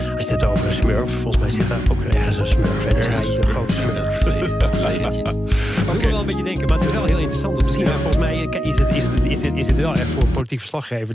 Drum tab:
HH |x-x-x-x-x-x-x-x-|x-x-x-x-x-x-x-x-|x-x-x-x-x-x-x-x-|x-x-x-x-x-x-x-x-|
SD |----o-------o---|----o-------o---|----o-------o---|----o-------o---|
BD |---o--o---o---o-|o--o--o---o-----|o--o------o---o-|---o--o---o---o-|

HH |x-x-x-x-x-x-x-o-|
SD |----o-------o---|
BD |---o--o---o---o-|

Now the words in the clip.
je het hebt over een smurf, volgens mij zit daar ook ergens een smurf. En is hij de grote smurf. Een legertje. Dat doet me wel een beetje denken. Maar het is wel heel interessant om te zien. Ja. Volgens mij eh, is het, is, het, is, het, is het wel echt voor een politiek verslaggever.